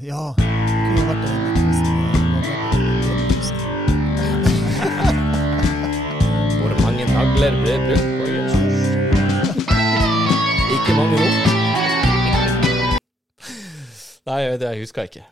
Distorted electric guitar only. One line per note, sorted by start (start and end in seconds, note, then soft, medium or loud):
0.39 2.41 A2 medium
0.39 2.42 E3 medium
0.39 2.41 A3 medium
2.42 2.71 A2 medium
2.42 2.71 E3 medium
2.42 2.70 A3 medium
2.71 4.74 G2 medium
2.71 4.75 D3 medium
2.71 4.74 G3 medium
4.75 5.04 G2 medium
4.75 5.03 D3 medium
4.75 5.03 G3 medium
5.04 7.07 D3 medium
5.04 7.07 A3 medium
5.04 7.08 D4 medium
7.07 9.10 C3 medium
7.07 9.10 G3 medium
7.07 9.11 C4 medium
9.12 9.40 C3 medium
9.12 9.40 G3 medium
9.12 9.41 C4 medium
9.69 11.16 A2 medium
9.99 10.27 E3 medium
10.28 10.85 E3 medium
10.58 12.04 A3 medium
10.87 12.02 E3 medium
11.17 11.72 C#4 medium
11.46 12.04 E4 medium
11.74 12.03 C#4 medium
12.02 12.59 B2 medium
12.32 12.89 G3 medium
12.60 12.98 B2 medium
12.90 12.98 G3 medium